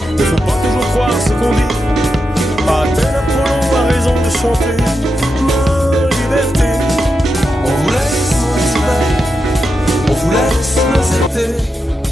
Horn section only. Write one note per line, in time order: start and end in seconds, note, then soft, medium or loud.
0.00 0.34 F#3 medium
0.00 0.34 B3 medium
0.21 0.29 G3 medium
0.21 0.29 G4 loud
0.39 1.05 F#3 loud
0.39 1.23 B3 medium
0.39 1.23 D4 medium
0.39 1.05 F#4 loud
1.10 1.27 E3 medium
1.10 1.27 E4 medium
1.28 1.70 D3 loud
1.28 1.70 F#3 medium
1.28 1.70 B3 medium
1.28 1.70 D4 loud
1.71 2.55 D3 medium
1.71 2.55 F#3 medium
1.71 2.55 B3 medium
1.71 2.55 D4 medium
2.59 3.00 F#3 medium
2.59 3.00 B3 medium
2.59 3.00 D4 medium
2.59 3.00 F#4 medium
3.03 3.69 E3 medium
3.03 3.73 A3 medium
3.03 3.73 C4 medium
3.03 3.69 E4 loud
3.74 4.31 E3 medium
3.74 4.57 A3 medium
3.74 4.57 C4 medium
3.74 4.31 E4 medium
4.36 4.61 F#3 medium
4.36 4.61 F#4 medium
4.61 4.69 E3 medium
4.61 4.69 E4 medium
4.80 4.91 E3 medium
4.80 5.06 A3 medium
4.80 5.05 C4 medium
4.80 4.91 E4 medium
5.07 5.90 C3 medium
5.07 5.90 E3 medium
5.07 5.90 A3 medium
5.07 5.90 C4 medium
6.12 6.52 C3 medium
6.12 6.53 E3 medium
6.12 6.53 A3 medium
6.12 6.52 C4 medium
6.56 7.22 E3 medium
6.56 7.40 B3 medium
6.56 7.22 E4 loud
7.25 7.33 F#3 medium
7.25 7.33 F#4 medium
7.33 7.42 G3 medium
7.33 7.42 G4 medium
7.43 7.67 F#3 loud
7.43 7.87 B3 medium
7.43 7.85 D4 medium
7.43 7.67 F#4 loud
7.68 7.86 E3 medium
7.68 7.86 E4 loud
7.86 8.30 D3 medium
7.86 8.71 F#3 medium
7.86 8.30 B3 medium
7.86 8.30 D4 medium
8.30 9.62 E3 loud
8.30 9.59 B3 medium
8.30 9.62 E4 loud
9.63 10.07 D3 medium
9.63 10.05 F#3 medium
9.63 10.04 B3 medium
9.63 10.07 D4 medium
10.09 10.48 E3 medium
10.09 10.73 A3 medium
10.09 10.92 C4 medium
10.09 10.48 E4 medium
10.73 10.78 A3 medium
10.73 10.78 A4 medium
10.79 10.96 G3 medium
10.79 10.96 G4 loud
10.98 11.27 F#3 loud
10.98 11.27 A3 medium
10.98 11.27 C4 medium
10.98 11.27 F#4 loud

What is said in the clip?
Ne faut pas toujours croire ce qu'on dit. Athènes, Apollon a raison de chanter ma liberté. On vous laisse nos hivers, on vous laisse nos étés.